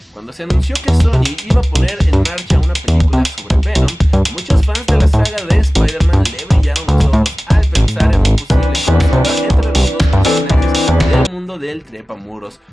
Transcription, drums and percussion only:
0.50 kick, closed hi-hat
0.63 closed hi-hat
0.75 closed hi-hat
0.88 closed hi-hat
1.00 kick, closed hi-hat
1.13 closed hi-hat
1.25 closed hi-hat
1.38 closed hi-hat
1.50 kick, closed hi-hat
1.63 closed hi-hat
1.75 closed hi-hat
1.88 closed hi-hat
2.00 kick, closed hi-hat
2.13 closed hi-hat
2.25 closed hi-hat
2.38 closed hi-hat
2.50 kick, closed hi-hat
2.63 closed hi-hat
2.75 closed hi-hat
2.88 closed hi-hat
3.00 kick, closed hi-hat
3.13 closed hi-hat
3.25 closed hi-hat
3.38 closed hi-hat
3.50 kick, closed hi-hat
3.63 closed hi-hat
3.75 closed hi-hat
3.88 closed hi-hat
4.00 kick, closed hi-hat
4.13 closed hi-hat
4.25 closed hi-hat
4.38 closed hi-hat
4.50 kick, closed hi-hat
4.63 closed hi-hat
4.75 closed hi-hat
4.88 closed hi-hat
5.00 kick, closed hi-hat
5.13 closed hi-hat
5.25 closed hi-hat
5.38 closed hi-hat
5.50 kick, closed hi-hat
5.63 closed hi-hat
5.75 closed hi-hat
5.88 closed hi-hat
6.00 kick, closed hi-hat
6.13 closed hi-hat
6.25 closed hi-hat
6.39 closed hi-hat
6.50 kick, closed hi-hat
6.63 closed hi-hat
6.76 closed hi-hat
6.89 closed hi-hat
7.00 kick, closed hi-hat
7.13 closed hi-hat
7.26 closed hi-hat
7.38 closed hi-hat
7.50 kick, closed hi-hat
7.63 closed hi-hat
7.75 closed hi-hat
7.88 closed hi-hat
8.00 kick, closed hi-hat
8.13 closed hi-hat
8.25 closed hi-hat
8.38 closed hi-hat
8.50 kick, closed hi-hat
8.63 closed hi-hat
8.75 open hi-hat
8.88 closed hi-hat
9.00 kick, snare, closed hi-hat
9.13 closed hi-hat
9.25 open hi-hat
9.37 closed hi-hat
9.50 kick, closed hi-hat
9.63 closed hi-hat
9.75 open hi-hat
9.87 closed hi-hat
10.00 kick, snare, closed hi-hat
10.13 closed hi-hat
10.25 open hi-hat
10.37 closed hi-hat
10.49 kick, closed hi-hat
10.62 closed hi-hat
10.75 open hi-hat
10.88 closed hi-hat
11.00 kick, snare, closed hi-hat
11.13 closed hi-hat

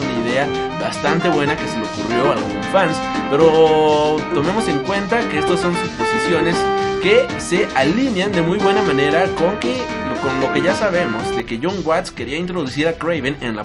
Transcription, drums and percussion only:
0.02 kick, closed hi-hat, claves, shekere
0.28 snare, closed hi-hat, shekere
0.42 kick, snare, closed hi-hat, shekere
0.54 snare, closed hi-hat, claves, shekere
0.80 kick, closed hi-hat, shekere
0.94 closed hi-hat, claves, shekere
1.07 closed hi-hat, shekere
1.32 kick, snare, closed hi-hat, claves, shekere
1.47 snare, shekere
1.58 kick, snare, closed hi-hat, claves, shekere
1.84 open hi-hat, shekere
1.98 shekere
2.10 kick, closed hi-hat, claves, shekere
2.36 snare, closed hi-hat, shekere
2.50 kick, closed hi-hat, shekere
2.62 snare, closed hi-hat, claves, shekere
2.88 kick, closed hi-hat, shekere
3.02 closed hi-hat, claves, shekere
3.15 closed hi-hat, shekere
3.40 kick, snare, closed hi-hat, claves, shekere
3.54 closed hi-hat, shekere
3.66 kick, closed hi-hat, claves, shekere
3.92 open hi-hat, shekere
4.05 closed hi-hat, shekere
4.18 kick, closed hi-hat, claves, shekere
4.43 snare, closed hi-hat, shekere
4.57 kick, snare, closed hi-hat, shekere
4.69 closed hi-hat, claves, shekere
4.95 kick, snare, closed hi-hat, shekere
5.08 closed hi-hat, claves, shekere
5.20 closed hi-hat, shekere
5.46 kick, snare, closed hi-hat, claves, shekere
5.60 snare, shekere
5.72 kick, closed hi-hat, claves, shekere
5.98 open hi-hat, shekere
6.12 snare, shekere
6.25 kick, closed hi-hat, claves, shekere
6.51 snare, closed hi-hat, shekere
6.65 kick, snare, closed hi-hat, shekere
6.76 snare, closed hi-hat, claves, shekere
7.03 kick, open hi-hat, shekere
7.16 closed hi-hat, claves, shekere
7.29 closed hi-hat, shekere
7.55 kick, snare, closed hi-hat, claves, shekere
7.69 snare, closed hi-hat, shekere
7.80 kick, snare, closed hi-hat, claves, shekere
8.07 open hi-hat, shekere
8.20 closed hi-hat, shekere
8.33 kick, closed hi-hat, claves, shekere
8.59 snare, closed hi-hat, shekere
8.73 kick, snare, closed hi-hat, shekere
8.85 closed hi-hat, claves, shekere
9.11 kick, closed hi-hat, shekere
9.25 snare, closed hi-hat, claves, shekere
9.37 closed hi-hat, shekere
9.63 kick, snare, closed hi-hat, claves, shekere
9.77 shekere
9.89 kick, closed hi-hat, claves, shekere
10.15 open hi-hat, shekere
10.29 shekere
10.41 kick, closed hi-hat, claves, shekere
10.67 snare, closed hi-hat, shekere
10.81 kick, closed hi-hat, shekere
10.93 snare, closed hi-hat, claves, shekere
11.19 kick, snare, closed hi-hat, shekere
11.32 closed hi-hat, claves, shekere

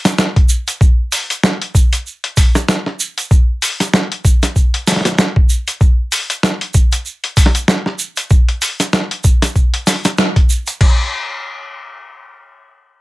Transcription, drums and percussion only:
0.05 snare, closed hi-hat, shaker
0.18 snare, shaker
0.36 kick, closed hi-hat
0.49 shaker
0.68 closed hi-hat, shaker
0.81 kick, shaker
1.12 open hi-hat, shaker
1.30 closed hi-hat, shaker
1.43 snare, shaker
1.62 closed hi-hat
1.75 kick, shaker
1.93 closed hi-hat, shaker
2.07 shaker
2.24 closed hi-hat
2.37 kick, open hi-hat, shaker
2.55 snare, shaker
2.68 snare, shaker
2.86 snare
3.00 shaker
3.18 closed hi-hat, shaker
3.31 kick, shaker
3.62 open hi-hat, shaker
3.80 snare, closed hi-hat, shaker
3.94 snare, shaker
4.12 closed hi-hat
4.25 kick, shaker
4.43 snare, closed hi-hat, shaker
4.56 kick, shaker
4.74 closed hi-hat
4.87 snare, open hi-hat, shaker
4.92 snare
4.96 snare
5.01 snare
5.05 snare, closed hi-hat, shaker
5.09 snare
5.12 snare
5.15 snare, shaker
5.18 snare
5.36 kick
5.49 shaker
5.68 closed hi-hat, shaker
5.81 kick, shaker
6.12 open hi-hat, shaker
6.30 closed hi-hat, shaker
6.43 snare, shaker
6.61 closed hi-hat
6.74 kick, shaker
6.92 closed hi-hat, shaker
7.05 shaker
7.24 closed hi-hat
7.37 kick, open hi-hat, shaker
7.46 snare
7.55 closed hi-hat, shaker
7.68 snare, shaker
7.86 snare
7.99 shaker
8.17 closed hi-hat, shaker
8.30 kick, shaker
8.49 closed hi-hat
8.62 open hi-hat, shaker
8.80 snare, closed hi-hat, shaker
8.93 snare, shaker
9.11 closed hi-hat
9.24 kick, shaker
9.42 snare, closed hi-hat, shaker
9.56 kick, shaker
9.74 closed hi-hat
9.87 snare, open hi-hat, shaker
10.05 snare, closed hi-hat, shaker
10.18 snare, shaker
10.36 kick, closed hi-hat
10.50 shaker
10.67 closed hi-hat, shaker
10.81 kick, crash

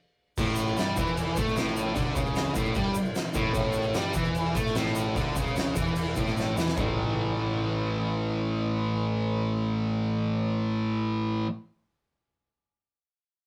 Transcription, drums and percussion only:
0.37 kick, crash, shaker
0.56 crash, shaker
0.77 snare, crash, shaker
0.96 kick, crash, shaker
1.07 shaker
1.17 crash, shaker
1.36 kick, crash, shaker
1.47 snare, shaker
1.56 snare, crash, shaker
1.68 snare
1.77 crash, shaker
1.96 kick, crash, shaker
2.16 kick, crash, shaker
2.26 shaker
2.35 snare, crash, shaker
2.55 kick, crash, shaker
2.65 shaker
2.74 kick, crash, shaker
2.95 crash, shaker
3.05 shaker
3.15 snare, crash, shaker
3.34 kick, crash, shaker
3.54 kick, crash, shaker
3.73 crash, shaker
3.83 shaker
3.94 snare, crash, shaker
4.13 kick, crash, shaker
4.24 shaker
4.35 crash, shaker
4.55 kick, crash, shaker
4.67 snare, shaker
4.75 snare, crash, shaker
4.86 snare
4.95 crash, shaker
5.16 kick, crash, shaker
5.36 kick, crash, shaker
5.46 shaker
5.56 snare, crash, shaker
5.76 kick, crash, shaker
5.86 shaker
5.96 crash, shaker
6.16 kick, crash, shaker
6.27 snare, shaker
6.37 snare, shaker
6.57 snare, shaker
6.67 snare, shaker
6.77 kick, floor tom, shaker

